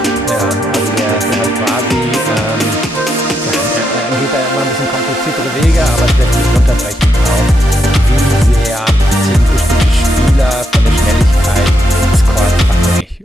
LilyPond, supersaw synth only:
\new Staff \with { instrumentName = "Supersaw synth" } { \time 4/4 \key bes \major \tempo 4 = 129 <bes d' g' d'' g''>8 r16 <bes d' g' d'' g''>4 <bes d' g' d'' g''>8. <bes d' g' d'' g''>8. <bes d' g' d'' g''>8. | <bes ees' f' ees'' f''>8 r16 <bes ees' f' ees'' f''>4 <bes ees' f' ees'' f''>8. <bes ees' f' ees'' f''>8. <bes ees' f' ees'' f''>8. | <a c' f' c'' f''>8 r16 <a c' f' c'' f''>4 <a c' f' c'' f''>8. <a c' f' c'' f''>8. <a c' f' c'' f''>8. | <bes d' f' c'' f''>8 r16 <bes d' f' c'' f''>4 <bes d' f' c'' f''>8. r8. <bes d' f' c'' f''>16 <bes d' f' c'' bes''>8 |
<bes d' g' d'' g''>8 r16 <bes d' g' d'' g''>4 <bes d' g' d'' g''>8. r8. <bes d' g' d'' g''>16 <bes d' g' d'' bes''>8 | <bes ees' f' ees'' f''>8 r16 <bes ees' f' ees'' f''>4 <bes ees' f' ees'' f''>8. r8. <bes ees' f' ees'' f''>16 <bes ees' f' ees'' bes''>8 | <a c' f' c'' f''>8 r16 <a c' f' c'' f''>4 <a c' f' c'' f''>8. <a c' f' c'' ees''>8. <a c' f' c'' ees''>8. | }